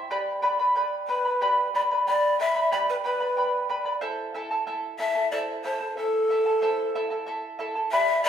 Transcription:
Already playing: charango E4 E5
0.10 charango G4 B4 D5 G5 B5
0.42 charango B4 D5 G5 B5
0.59 charango B4 D5 B5
0.75 charango B4 D5 G5 B5
1.08 pan flute B4, charango B4 D5 G5 B5
1.25 charango B4 D5 B5
1.41 charango G4 B4 D5 G5 B5
1.74 charango B4 D5 G5 B5, pan flute D5
1.91 charango B4 D5 B5
2.07 charango B4 D5 G5 B5, pan flute D5
2.39 charango B4 D5 G5 B5, pan flute E5
2.55 charango B4 D5 B5
2.71 charango G4 B4 D5 G5 B5, pan flute D5
2.90 pan flute B4
3.04 pan flute B4, charango B4 D5 G5 B5
3.20 charango B4 D5 B5
3.37 charango B4 D5 G5 B5
3.69 charango B4 D5 G5 B5
3.85 charango B4 D5 B5
4.01 charango E4 A4 C5 E5 A5
4.34 charango E4 A4 E5 A5
4.51 charango E4 A4 A5
4.67 charango E4 A4 E5 A5
4.99 charango E4 A4 E5 A5, pan flute E5
5.15 charango E4 A4 A5
5.31 charango E4 A4 C5 E5 A5, pan flute D5
5.64 charango E4 A4 E5 A5, pan flute C5
5.81 charango E4 A4 A5
5.97 charango E4 A4 E5 A5, pan flute A4
6.30 charango E4 A4 E5 A5
6.46 charango E4 A4 A5
6.62 charango E4 A4 C5 E5 A5
6.95 charango E4 A4 E5 A5
7.10 charango E4 A4 A5
7.26 charango E4 A4 E5 A5
7.59 charango E4 A4 E5 A5
7.75 charango E4 A4 A5
7.91 charango G4 B4 D5 G5 B5, pan flute E5
8.24 charango B4 D5 G5, pan flute D5

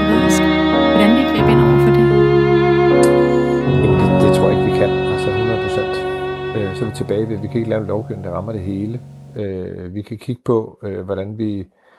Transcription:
Already playing: grand piano D#2, viola D#4
0.12 grand piano F#3
0.73 grand piano A#3 C#4
1.38 grand piano C#2, viola F4
2.11 grand piano G#3
2.90 grand piano B3 C#4
3.67 grand piano F#1, viola F#4
3.78 grand piano C#2
3.89 grand piano F#3
3.99 grand piano A#3
4.10 grand piano C#4
4.20 grand piano F#4

